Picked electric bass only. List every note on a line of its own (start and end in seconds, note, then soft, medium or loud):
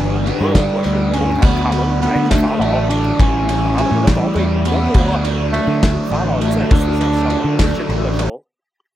0.00 0.30 G1 loud
0.41 0.53 G2 medium
0.55 0.68 G1 loud
0.86 1.36 D2 medium
1.43 2.06 D2 loud
2.16 2.29 D3 medium
2.32 2.44 D2 loud
2.60 3.10 A1 medium
3.20 3.82 A1 loud
3.91 4.04 A2 loud
4.07 4.20 A1 loud
4.36 4.86 E2 medium
4.95 5.58 D2 loud
5.67 5.80 D3 loud
5.83 5.95 D2 loud
6.11 6.62 A1 medium
6.71 7.34 D2 loud
7.45 7.57 D3 medium
7.59 7.72 D2 loud
7.89 8.30 A1 medium